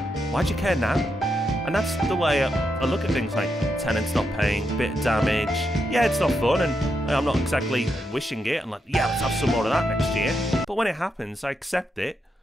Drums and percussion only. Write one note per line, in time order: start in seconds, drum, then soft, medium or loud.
0.16 open hi-hat medium
0.42 kick loud
0.42 closed hi-hat medium
0.69 open hi-hat soft
0.95 kick loud
0.95 snare loud
0.95 closed hi-hat medium
1.23 open hi-hat medium
1.49 kick loud
1.49 closed hi-hat medium
1.76 open hi-hat medium
2.02 kick loud
2.02 snare loud
2.02 closed hi-hat medium
2.30 open hi-hat medium
2.56 kick loud
2.56 closed hi-hat medium
2.83 open hi-hat medium
3.09 kick loud
3.09 snare loud
3.09 closed hi-hat medium
3.36 open hi-hat medium
3.62 kick loud
3.62 closed hi-hat medium
3.89 open hi-hat medium
4.15 kick loud
4.15 snare loud
4.15 closed hi-hat medium
4.42 kick loud
4.42 open hi-hat medium
4.69 closed hi-hat medium
4.96 open hi-hat medium
5.22 kick loud
5.22 snare loud
5.22 closed hi-hat medium
5.49 open hi-hat medium
5.75 kick loud
5.75 closed hi-hat medium
6.02 open hi-hat medium
6.28 kick loud
6.28 snare loud
6.28 closed hi-hat medium
6.55 open hi-hat medium
6.81 kick medium
6.81 closed hi-hat medium
7.08 open hi-hat medium
7.34 kick loud
7.34 snare loud
7.34 closed hi-hat medium
7.61 open hi-hat medium
7.87 kick loud
7.87 crash medium
8.94 kick loud
8.94 crash loud
9.21 hi-hat pedal medium
9.21 open hi-hat medium
9.47 kick loud
9.47 snare loud
9.47 hi-hat pedal medium
9.47 open hi-hat medium
9.73 hi-hat pedal medium
9.73 open hi-hat medium
10.00 kick loud
10.00 hi-hat pedal medium
10.00 open hi-hat medium
10.27 hi-hat pedal medium
10.27 open hi-hat medium
10.53 kick loud
10.53 snare loud
10.53 hi-hat pedal medium
10.53 open hi-hat medium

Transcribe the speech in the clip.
why do you care now? And that's the way I, look at things like tenants not paying, bit of damage. Yeah, it's not fun, and I'm not exactly wishing it. And like, yeah, let's have some more of that next year. But when it happens, I accept it.